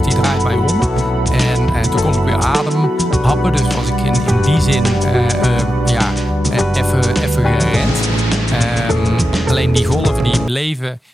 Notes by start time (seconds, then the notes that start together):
Already playing: F#1 F#3 B3 E4 A4 F#5 B5
0.11 shaker
0.24 A4, snare, shaker
0.40 shaker
0.53 F#4
0.69 shaker
0.80 B1 F#3 B3 E4 F#4 A4, kick, shaker
0.96 low conga, shaker
1.26 kick, shaker
1.39 snare, shaker
1.55 shaker
1.68 E2, kick
1.83 low conga, shaker
1.95 F#1 F#3 B3 E4 A4, shaker
2.13 shaker
2.41 kick, shaker
2.55 A4, snare, shaker
2.71 shaker
2.84 F#4
2.99 high conga, shaker
3.10 B1 G3 D4 F#4 B4 D5 F#5, kick, shaker
3.27 low conga, shaker
3.58 shaker
3.71 snare, shaker
3.86 shaker
4.13 low conga, shaker
4.27 F#1 G3 D4 F#4 G4 B4, shaker
4.43 high conga, shaker
4.57 F#1, kick
4.72 shaker
4.85 G4, snare, shaker
5.01 shaker
5.14 F#4
5.30 shaker
5.42 B1 G3 D4 F#4 B4, shaker
5.58 low conga, shaker
5.88 shaker
6.00 snare, shaker
6.16 snare, shaker
6.30 D2
6.45 low conga, shaker
6.57 F#1 G3 D4 F#4 G4 B4, shaker
6.74 shaker
7.03 shaker
7.16 D2 B4, snare, shaker
7.32 shaker
7.44 G3 D4 F#4 B4 G5
7.60 high conga, shaker
7.72 A1 E3 A3 C#4 G#4, kick, downlifter, low conga, shaker
7.89 muted conga, low conga
8.03 shaker
8.18 shaker
8.32 snare, muted conga, shaker
8.48 shaker
8.60 low conga, shaker
8.76 low conga, shaker
8.88 E1 E3 A3 C#4 G#4 A4, muted conga, shaker
9.05 high conga, shaker
9.18 E1, kick, shaker
9.33 snare, muted conga, shaker
9.47 A4, low conga, shaker
9.76 G#4, shaker
9.91 muted conga, shaker
10.03 A1 E3 A3 C#4 G#4, kick, shaker
10.20 low conga
10.33 muted conga, low conga, shaker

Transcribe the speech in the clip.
die draait mij om. En eh, toen kon ik weer adem happen. Dus was ik in, in die zin eh, eh, ja, even even gered. Ehm, alleen die golven die bleven